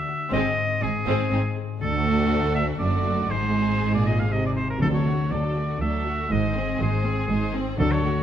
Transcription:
Already playing: D3 D4 B4 D5 E5
0.08 F#4
0.31 G#1 G#2 G#3 C4 D#5
0.58 C4
0.81 G#1 G#2 C4 D#4 G#4 D#5
1.06 G#1 G#2 G#3 C4 C5
1.30 G#1 G#2 C4 D#4 D#5
1.56 G#4
1.81 D2 D3 A3 D4 F#4 A4
2.06 A3
2.30 D5
2.55 A4 E5
2.79 F#1 F#2 A3 D4 F#4 D5
3.05 F#4
3.30 G#1 G#2 G#3 D#4 G#4 C5
3.81 G#2 D#5
3.94 A#2 D5
4.06 G#4 D#5
4.19 F5
4.32 C3 D#5
4.46 D5
4.56 G#4 C5
4.70 A#4
4.80 D2 D3 F#3 D4 A4
4.94 C#5
5.06 A3 F#4
5.30 D2 F#3 D4 A4 D5
5.55 A3 F#4 A4
5.80 D2 F#3 D4 A4 D5 E5
6.06 A3 F#4
6.30 G#1 G#2 G#3 D#4 C5 D#5
6.55 G#3 C4 G#4
6.80 G#1 G#2 G#3 D#4 G#4 C5
7.05 C4 G#4
7.29 G#1 G#2 G#3 D#4 C5
7.54 C4 D#4 G#4
7.79 D2 D3 F#3 D4 A4
7.92 C#5
8.04 A3 F#4

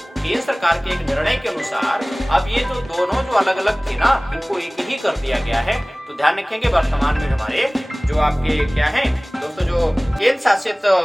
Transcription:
0.16 G#1, snare, closed hi-hat
0.26 closed hi-hat
0.34 snare, closed hi-hat
0.44 kick
0.52 closed hi-hat
0.63 kick
0.71 F1, kick, closed hi-hat
0.90 snare, closed hi-hat
1.08 snare, closed hi-hat
1.18 kick
1.26 F1, closed hi-hat
1.37 kick
1.46 closed hi-hat
1.56 snare
1.63 closed hi-hat
1.74 closed hi-hat
1.82 snare, closed hi-hat
2.01 snare, closed hi-hat
2.06 snare, closed hi-hat
2.11 snare, closed hi-hat
2.15 snare, closed hi-hat
2.19 F1, snare, closed hi-hat
2.38 closed hi-hat
2.56 snare, closed hi-hat
2.67 kick
2.74 F1, closed hi-hat
2.85 kick
2.93 closed hi-hat
3.12 C2, snare, closed hi-hat
3.31 snare, closed hi-hat
3.40 snare, closed hi-hat
3.59 snare, closed hi-hat
3.67 F1, kick, closed hi-hat
3.86 snare, closed hi-hat
4.04 snare, closed hi-hat
4.14 kick
4.23 F1
4.42 closed hi-hat
4.52 snare
4.60 closed hi-hat
4.70 closed hi-hat
4.78 snare, closed hi-hat
4.97 closed hi-hat
5.07 snare
5.15 F1, closed hi-hat
5.26 closed hi-hat
5.34 snare, closed hi-hat
5.53 snare, closed hi-hat
5.63 kick
5.71 F1, closed hi-hat
5.82 kick
6.64 F1, kick, closed hi-hat, crash
6.83 snare, closed hi-hat
7.01 snare, closed hi-hat
7.12 kick
7.19 F1, closed hi-hat
7.30 kick
7.38 closed hi-hat
7.48 snare
7.56 closed hi-hat
7.67 closed hi-hat
7.75 snare, closed hi-hat
7.94 snare, closed hi-hat
8.04 kick
8.12 F1, kick, closed hi-hat
8.31 closed hi-hat
8.49 snare, closed hi-hat
8.60 kick
8.68 F1, closed hi-hat
8.77 kick
8.86 closed hi-hat
9.04 C2, snare, closed hi-hat
9.15 closed hi-hat
9.23 closed hi-hat
9.34 snare
9.42 closed hi-hat
9.52 closed hi-hat
9.59 F1, kick, closed hi-hat
9.79 snare, closed hi-hat
9.97 snare, closed hi-hat
10.07 kick

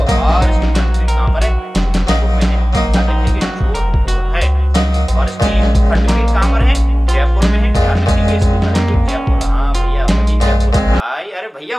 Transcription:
0.07 A#1 F#3 A#3, kick, closed hi-hat, tabla na
0.11 D#4
0.29 snare, tabla na
0.41 D#4, kick, closed hi-hat, tabla na
0.61 snare, tabla na
0.75 F#4, snare, closed hi-hat, tabla na
0.94 closed hi-hat
1.08 A#4, closed hi-hat, tabla na
1.27 kick, tabla na
1.41 F#4, closed hi-hat, tabla na
1.74 F1, snare, closed hi-hat, tabla na
1.94 snare, closed hi-hat, tabla na
2.07 A#1 F#3 A#3 D#4, snare, closed hi-hat, tabla na
2.41 snare, closed hi-hat, tabla na
2.61 tabla na
2.73 F#3 A#3, kick, closed hi-hat, tabla na
2.77 D#4
2.94 snare, closed hi-hat, tabla na
3.08 D#4, tabla na
3.27 kick, closed hi-hat, tabla na
3.41 F#4, snare, closed hi-hat, tabla na
3.60 kick, tabla na
3.74 F1 A#4, closed hi-hat, tabla na
3.94 kick, tabla na
4.08 F#4, closed hi-hat, tabla na
4.28 tabla na
4.41 C#2, closed hi-hat, tabla na
4.61 tabla na
4.75 F#3 A#3 D#4, snare, closed hi-hat, tabla na
4.94 closed hi-hat, tabla na
5.08 A#1, closed hi-hat, tabla na, tabla ge
5.27 closed hi-hat, tabla na
5.40 A#1 A#2 G#3, kick, closed hi-hat, tabla na
5.45 C#4
5.62 snare, tabla na
5.75 kick, closed hi-hat, tabla na
5.95 snare
6.08 A#3, snare, closed hi-hat, tabla na
6.28 closed hi-hat, tabla na
6.41 C#4, snare, closed hi-hat, tabla na
6.61 kick, tabla na
6.75 closed hi-hat, tabla na
7.08 F4, closed hi-hat, tabla na
7.27 tabla na
7.41 G#3, snare, closed hi-hat, tabla na
7.75 F2 A#2 G#3 F4, kick, closed hi-hat, tabla na
7.94 snare, tabla na
8.06 A#2 G#3, kick, closed hi-hat, tabla na
8.11 C#4
8.28 closed hi-hat, tabla na
8.42 kick, closed hi-hat, tabla na
8.60 snare, tabla na
8.74 A#3, snare, closed hi-hat, tabla na
8.94 kick, tabla na
9.08 C#4, closed hi-hat, tabla na
9.27 kick, tabla na
9.41 F1, closed hi-hat, tabla na
9.74 F4, closed hi-hat, tabla na
9.95 tabla na
10.08 A#1 G#3, snare, closed hi-hat, tabla na
10.27 closed hi-hat
10.40 A#2 G#3 F4, closed hi-hat, tabla na, tabla ge
10.60 closed hi-hat, tabla na
10.73 A#1 A#2 G#3, kick, closed hi-hat, tabla na
10.78 C4
10.95 snare

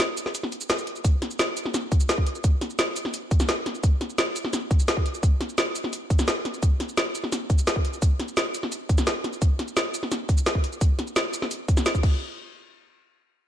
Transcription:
0.17 closed hi-hat, shaker
0.26 snare
0.35 closed hi-hat, shaker
0.43 snare
0.52 closed hi-hat, shaker
0.61 shaker
0.70 snare, closed hi-hat, shaker
0.78 shaker
0.87 closed hi-hat
0.96 shaker
1.04 kick, closed hi-hat, shaker
1.22 snare, closed hi-hat
1.31 shaker
1.39 snare, closed hi-hat, shaker
1.57 closed hi-hat, shaker
1.66 snare
1.74 snare, closed hi-hat, shaker
1.92 kick, closed hi-hat, shaker
2.00 shaker
2.09 snare, closed hi-hat, shaker
2.18 kick
2.27 closed hi-hat
2.35 shaker
2.44 kick, closed hi-hat, shaker
2.61 snare, closed hi-hat
2.70 shaker
2.79 snare, closed hi-hat, shaker
2.96 closed hi-hat, shaker
3.05 snare
3.14 closed hi-hat, shaker
3.31 kick, closed hi-hat, shaker
3.40 snare, shaker
3.49 snare, closed hi-hat, shaker
3.66 snare, closed hi-hat
3.75 shaker
3.83 kick, closed hi-hat, shaker
4.01 snare, closed hi-hat
4.10 shaker
4.18 snare, closed hi-hat, shaker
4.36 closed hi-hat, shaker
4.45 snare
4.53 snare, closed hi-hat, shaker
4.71 kick, closed hi-hat, shaker
4.79 shaker
4.88 snare, closed hi-hat, shaker
4.97 kick
5.06 closed hi-hat
5.14 shaker
5.23 kick, closed hi-hat, shaker
5.41 snare, closed hi-hat
5.49 shaker
5.58 snare, closed hi-hat, shaker
5.75 closed hi-hat, shaker
5.84 snare
5.93 closed hi-hat, shaker
6.10 kick, closed hi-hat, shaker
6.19 snare, shaker
6.28 snare, closed hi-hat, shaker
6.45 snare, closed hi-hat
6.54 shaker
6.63 kick, closed hi-hat, shaker
6.80 snare, closed hi-hat
6.89 shaker
6.97 snare, closed hi-hat, shaker
7.15 closed hi-hat, shaker
7.24 snare
7.32 snare, closed hi-hat, shaker
7.50 kick, closed hi-hat, shaker
7.58 shaker
7.67 snare, closed hi-hat, shaker
7.76 kick
7.85 closed hi-hat
7.93 shaker
8.02 kick, closed hi-hat, shaker
8.20 snare, closed hi-hat
8.28 shaker
8.37 snare, closed hi-hat, shaker
8.54 closed hi-hat, shaker
8.63 snare
8.72 closed hi-hat, shaker
8.89 kick, closed hi-hat, shaker
8.98 snare, shaker
9.07 snare, closed hi-hat, shaker
9.24 snare, closed hi-hat
9.33 shaker
9.42 kick, closed hi-hat, shaker
9.59 snare, closed hi-hat
9.68 shaker
9.77 snare, closed hi-hat, shaker
9.94 closed hi-hat, shaker
10.03 snare
10.12 snare, closed hi-hat, shaker
10.29 kick, closed hi-hat, shaker
10.38 shaker
10.46 snare, closed hi-hat, shaker
10.55 kick
10.64 closed hi-hat
10.73 shaker
10.81 kick, closed hi-hat, shaker
10.99 snare, closed hi-hat
11.07 shaker
11.16 snare, closed hi-hat, shaker
11.34 closed hi-hat, shaker
11.42 snare
11.51 closed hi-hat, shaker
11.68 kick, closed hi-hat, shaker
11.77 snare, shaker
11.86 snare, closed hi-hat, shaker
11.95 kick, shaker
12.03 kick, crash

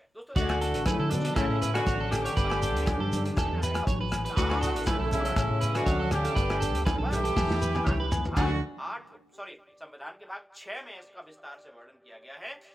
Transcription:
0.35 D2 D3 A3 D4 E4 F#4 D5, kick, closed hi-hat, muted conga, shekere
0.49 cross-stick, low agogo
0.61 E4 A4, closed hi-hat
0.74 A1, closed hi-hat, shekere
0.86 A2 A3 E4 B4, kick, cross-stick, closed hi-hat, muted conga, high conga, low agogo, shekere
1.00 D3 A4
1.10 B2 F#3 B3 D4, closed hi-hat, high conga, shekere
1.25 A4, closed hi-hat
1.35 A1 A2 C#3 C#4 E4 A4, kick, cross-stick, closed hi-hat, muted conga, low agogo, shekere
1.49 A2
1.62 B4, closed hi-hat, muted conga, shekere
1.73 D3 D4 F#4, cross-stick, closed hi-hat, low agogo
1.86 A1 C#4 C#5, kick, closed hi-hat, high conga, shekere
2.01 A4
2.10 D3 E3 D4 G4, cross-stick, closed hi-hat, low agogo, shekere
2.25 C#5, closed hi-hat, shekere
2.36 G1 G2 B3 D4 B4, kick, closed hi-hat, muted conga, shekere
2.50 cross-stick, low agogo
2.62 D4 A4, closed hi-hat, shekere
2.76 D2, closed hi-hat, shekere
2.86 C#3, muted clean electric guitar stroke, kick, cross-stick, closed hi-hat, muted conga, high conga, low agogo, shekere
3.00 G2 A4
3.12 D3, closed hi-hat, high conga, shekere
3.25 muted clean electric guitar stroke, closed hi-hat
3.37 E1 E3 E4 A4, kick, cross-stick, closed hi-hat, muted conga, high conga, low agogo, shekere
3.52 E2
3.63 G4 B4, closed hi-hat, shekere
3.74 cross-stick, closed hi-hat, low agogo
3.87 A1 F#3 C#5, kick, closed hi-hat, high conga, shekere
4.01 B4
4.12 E3, cross-stick, closed hi-hat, low agogo, shekere
4.25 B4, closed hi-hat, shekere
4.36 D2 D3 A3 D4 E4 F#4 B4, kick, closed hi-hat, shekere
4.50 cross-stick, low agogo
4.61 E4 A4, closed hi-hat, shekere
4.76 A1, closed hi-hat, shekere
4.86 A2 C#3 A3 E4 B4, kick, cross-stick, closed hi-hat, muted conga, high conga, low agogo, shekere
5.00 B1 A4
5.11 B2 C#3 C#4 E4, closed hi-hat, high conga, shekere
5.25 A4, closed hi-hat
5.36 A1 A2 C#4 A4, kick, cross-stick, closed hi-hat, muted conga, low agogo, shekere
5.50 A2
5.61 C#4 B4, closed hi-hat, muted conga, shekere
5.75 D3 D4 F#4, cross-stick, closed hi-hat, low agogo
5.86 D2 C#4 C#5, kick, closed hi-hat, high conga, shekere
6.00 A4
6.11 D3 E3 D4 G4, cross-stick, closed hi-hat, low agogo, shekere
6.25 A4, closed hi-hat, shekere
6.35 G1 G2 B3 D4 B4, kick, closed hi-hat, shekere
6.50 cross-stick, low agogo
6.60 D4 A4, closed hi-hat, shekere
6.75 D2, closed hi-hat
6.85 B3 B4, kick, cross-stick, closed hi-hat, muted conga, high conga, low agogo, shekere
6.98 B1 A4
7.11 E3 G3 E4 G4, closed hi-hat, high conga, shekere
7.24 A4, closed hi-hat
7.36 E1 E3 A4, muted nylon-string guitar stroke, kick, snare, muted conga, high conga, low agogo, shekere
7.50 E2, snare
7.61 E4 B4, muted conga, shekere
7.75 high tom, low agogo, shekere
7.86 C#2 E4 C#5, kick, mid tom, high conga, shekere
8.00 B4
8.12 B3, floor tom, low agogo, shekere
8.25 floor tom, shekere
8.37 D2 D3 A3 D4 E4 F#4, muted nylon-string guitar stroke, kick, crash, muted conga, low agogo, shekere

